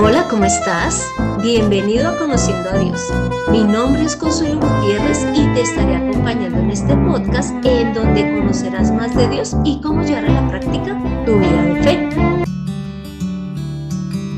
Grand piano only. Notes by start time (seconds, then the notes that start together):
0.01 E2 E3 A3 B3 A4
0.40 E2 E3 G#3 B3 G#4
0.78 B1 B2 E3 G#3 B3 G#4
1.18 A1 A2 E3 A3 C4 A4
1.56 E1 E2 E3 A3 C4 A4
1.95 A1 A2 E3 A3 C4 A4
2.33 B1 B2 D3 F3 B3 F4
2.72 F1 F2 D3 F3 B3 F4
3.09 B1 B2 D3 F3 B3 F4
3.47 E2 D3 E3 G#3 B3 E4
3.85 B1 B2 D3 G#3 B3 E4
4.23 E2 D3 E3 G#3 B3 E4
4.47 F#1
4.52 G1
4.57 G#1 C3
4.61 A1 A2 E3 A3 E4
4.98 E1 E2 C3 E3 A3 E4
5.37 A1 A2 C3 E3 A3 E4
5.76 C2 C3 E3 G3 E4
6.14 G1 G2 C3 E3 G3 E4
6.53 C2 C3 E3 G3 E4
6.76 A#1
6.80 B1
6.85 C2
6.89 C#2 C#3 G3 A3 E4
7.28 C#2 C#3 G3 A3 E4
7.65 C#2 C#3 G3 A3 E4
8.03 D2 C3 D3 F#3 A3 D4
8.40 A1 A2 C3 F#3 A3 D4
8.78 D2 C3 D3 F#3 A3 D4
9.15 G1 G2 D3 G3 B3 G4
9.52 D2 D3 G3 B3 G4
9.90 G1 G2 D3 G3 B3 G4
10.27 C2 C3 E3 G3 E4
10.66 G1 G2 C3 E3 G3 E4
11.04 C2 C3 E3 G3 E4
11.28 B1
11.33 C2
11.37 C#2
11.42 D2 D3 F3 A3 F4
11.80 A1 A2 D3 F3 A3 F4
12.17 D2 D3 F3 A3 F4
12.41 E2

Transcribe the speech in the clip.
Hola, ¿cómo estás? Bienvenido a Conociendo a Dios. Mi nombre es Consuelo Gutiérrez y te estaré acompañando en este podcast en donde conocerás más de Dios y cómo llevar a la práctica tu vida de fe.